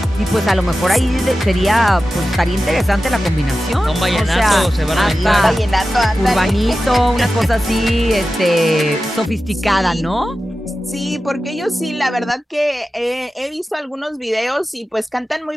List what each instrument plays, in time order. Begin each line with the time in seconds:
0.03 detuned saw bass E2, supersaw synth B3 E4 G4 B4, kick, closed hi-hat
0.15 closed hi-hat
0.26 detuned saw bass E2, supersaw synth G3 B3 E4 G4 B4, open hi-hat, ride
0.38 closed hi-hat
0.49 detuned saw bass E2, kick, clap, closed hi-hat
0.61 closed hi-hat
0.72 detuned saw bass E2, supersaw synth G3 B3 E4 G4 B4, open hi-hat, ride
0.84 detuned saw bass E2, supersaw synth G3 B3 E4 G4 C#5, closed hi-hat
0.95 detuned saw bass E2, supersaw synth G3 B3 E4 G4 A4, kick, closed hi-hat
1.07 closed hi-hat
1.19 detuned saw bass E2, supersaw synth G3 B3 E4 G4 B4, open hi-hat, ride
1.30 detuned saw bass E2, supersaw synth G3 B3 E4 G4 A4, closed hi-hat
1.42 detuned saw bass E2, supersaw synth G3 B3 E4 G4 C#5, kick, clap, closed hi-hat
1.53 clap, closed hi-hat
1.65 detuned saw bass E2, supersaw synth G3 B3 E4 G4 A4, open hi-hat, ride
1.76 detuned saw bass E2, supersaw synth G3 B3 E4 G4 D5, closed hi-hat
1.88 detuned saw bass B1, supersaw synth F#3 B3 D4 F#4 B4, kick, closed hi-hat
1.99 closed hi-hat
2.11 detuned saw bass B1, supersaw synth F#3 B3 D4 F#4 B4, open hi-hat, ride
2.23 closed hi-hat
2.34 detuned saw bass B1, supersaw synth B3 B4, kick, clap, closed hi-hat
2.46 closed hi-hat
2.57 detuned saw bass B1, supersaw synth F#3 B3 D4 F#4 B4, open hi-hat, ride
2.69 detuned saw bass B1, supersaw synth F#3 B3 D4 F#4 C#5, closed hi-hat
2.80 detuned saw bass B1, supersaw synth F#3 B3 D4 F#4 A4, kick, closed hi-hat
2.92 closed hi-hat
3.03 detuned saw bass B1, supersaw synth F#3 B3 D4 F#4 D5, open hi-hat, ride
3.15 closed hi-hat
3.26 kick, clap, closed hi-hat
3.38 detuned saw bass B1, supersaw synth F#3 B3 D4 F#4 B4, closed hi-hat
3.49 detuned saw bass B1, supersaw synth F#3 B3 D4 F#4 B4, open hi-hat, ride
3.61 closed hi-hat
3.73 detuned saw bass B1, supersaw synth F#3 B3 D4 F#4 B4, kick, closed hi-hat
3.84 closed hi-hat
3.95 detuned saw bass B1, supersaw synth F#3 B3 D4 F#4 B4, open hi-hat, ride
4.07 closed hi-hat
4.19 detuned saw bass B1, kick, clap, closed hi-hat
4.30 closed hi-hat
4.42 detuned saw bass B1, supersaw synth F#3 B3 D4 F#4 B4, open hi-hat, ride
4.53 detuned saw bass B1, supersaw synth F#3 B3 D4 F#4 C#5, closed hi-hat
4.65 detuned saw bass B1, supersaw synth F#3 B3 D4 A4, kick, closed hi-hat
4.76 closed hi-hat
4.88 detuned saw bass B1, supersaw synth F#3 B3 D4 F#4 D5, open hi-hat, ride
4.99 closed hi-hat
5.11 kick, clap, closed hi-hat
5.22 detuned saw bass B1, supersaw synth F#3 B3 D4 F#4 B4, closed hi-hat
5.34 detuned saw bass B1, supersaw synth F#3 B3 D4 F#4 B4, open hi-hat, ride
5.45 closed hi-hat
5.57 detuned saw bass G1, supersaw synth A3 B3 D4 G4 A4, kick, closed hi-hat
5.69 closed hi-hat
5.80 detuned saw bass G1, supersaw synth A3 B3 D4 G4 A4, open hi-hat, ride
5.92 closed hi-hat
6.03 detuned saw bass G1, supersaw synth A3 B3 D4 A4, kick, clap, closed hi-hat
6.15 closed hi-hat
6.26 detuned saw bass G1, supersaw synth A3 B3 D4 G4 A4, open hi-hat, ride
6.38 detuned saw bass G1, supersaw synth A3 B3 D4 G4 B4, closed hi-hat
6.49 detuned saw bass G1, supersaw synth A3 B3 D4 G4 A4, kick, closed hi-hat
6.61 closed hi-hat
6.72 detuned saw bass G1, supersaw synth A3 B3 D4 G4 D5, open hi-hat, ride
6.84 closed hi-hat
6.95 kick, clap, closed hi-hat
7.07 detuned saw bass G1, supersaw synth A3 B3 D4 G4 A4, closed hi-hat
7.18 detuned saw bass G2, supersaw synth A3 B3 D4 G4 A4, open hi-hat, ride
7.30 closed hi-hat
7.42 detuned saw bass F#1, supersaw synth A3 C#4 E4 F#4 A4, kick, closed hi-hat
7.53 closed hi-hat
7.65 detuned saw bass F#1, supersaw synth A3 C#4 E4 F#4 A4, open hi-hat, ride
7.76 closed hi-hat
7.88 detuned saw bass F#1, kick, clap, closed hi-hat
7.99 closed hi-hat
8.11 detuned saw bass F#1, supersaw synth A3 C#4 E4 F#4 A4, open hi-hat, ride
8.22 detuned saw bass F#1, supersaw synth A3 C#4 E4 F#4 B4, closed hi-hat
8.34 supersaw synth A3 C#4 E4 F#4 A4, closed hi-hat
8.46 closed hi-hat
8.57 supersaw synth A3 C#4 E4 F#4 C#5, open hi-hat, ride
8.69 closed hi-hat
8.80 clap, closed hi-hat
8.92 supersaw synth A3 C#4 E4 F#4 A4, closed hi-hat
9.03 supersaw synth A3 C#4 E4 F#4 A4, open hi-hat, ride
9.15 closed hi-hat
9.25 felt piano F#3 B3 D4 B4, supersaw synth F#3 B3 B4, sub drop
9.49 supersaw synth F#3 B3 D4 F#4 B4
9.72 supersaw synth F#3 B3 D4 F#4 B4
9.96 supersaw synth F#3 B3 D4 F#4 B4
10.07 supersaw synth F#3 B3 D4 F#4 C#5
10.19 supersaw synth F#3 B3 D4 F#4 A4
10.42 supersaw synth F#3 B3 D4 F#4 D5
10.64 felt piano F#3 B3 D4 C#5
10.76 supersaw synth F#3 B3 D4 F#4 B4
10.88 supersaw synth F#3 B3 D4 F#4 B4
11.10 felt piano F#3 B3 D4 B4, supersaw synth F#3 B3 D4 F#4 B4
11.34 supersaw synth F#3 B3 D4 F#4 B4
11.57 supersaw synth F#3 B3 D4 F#4 B4
11.80 supersaw synth F#3 B3 D4 F#4 B4
11.92 supersaw synth F#3 B3 D4 F#4 C#5
12.03 supersaw synth F#3 B3 D4 F#4 A4
12.26 supersaw synth F#3 B3 D4 F#4 D5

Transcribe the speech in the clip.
Y pues a lo mejor ahí Sí. de- sería, pues estaría interesante la combinación. Un o vallenato sea, se van a un vallenato, ándale. urbanito, una cosa así, este, sofisticada, Sí. ¿no? Sí, porque yo sí, la verdad que he visto algunos videos y pues cantan muy